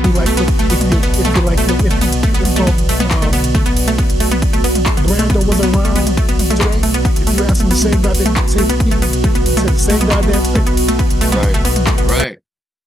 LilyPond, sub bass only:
\new Staff \with { instrumentName = "Sub bass" } { \clef bass \time 4/4 \key b \minor \tempo 4 = 137 r16 b,,16 b,,16 b,,16 r16 b,,16 b,,16 b,,16 r16 b,,16 b,,16 b,,16 r16 b,,16 b,,16 b,,16 | r16 b,,16 b,,16 b,,16 r16 b,,16 b,,16 b,,16 r16 b,,16 b,,16 b,,16 r16 b,,16 b,,16 b,,16 | r16 b,,16 b,,16 b,,16 r16 b,,16 b,,16 b,,16 r16 b,,16 b,,16 b,,16 r16 b,,16 b,,16 b,,16 | r16 b,,16 b,,16 b,,16 r16 b,,16 b,,16 b,,16 r16 b,,16 b,,16 b,,16 r16 b,,16 b,,16 b,,16 |
r16 b,,16 b,,16 b,,16 r16 b,,16 b,,16 b,,16 r16 b,,16 b,,16 b,,16 r16 b,,16 b,,16 b,,16 | r16 b,,16 b,,16 b,,16 r16 b,,16 b,,16 b,,16 r16 b,,16 b,,16 b,,16 r16 b,,16 b,,16 b,,16 | r16 b,,16 b,,16 b,,16 r16 b,,16 b,,16 b,,16 r16 b,,16 b,,16 b,,16 r16 b,,16 b,,16 b,,16 | }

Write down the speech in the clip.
mean like you know if you if you like you if if um um Brando was around today, if you ask him the same goddamn say he, he said the same goddamn thing. Right. Right.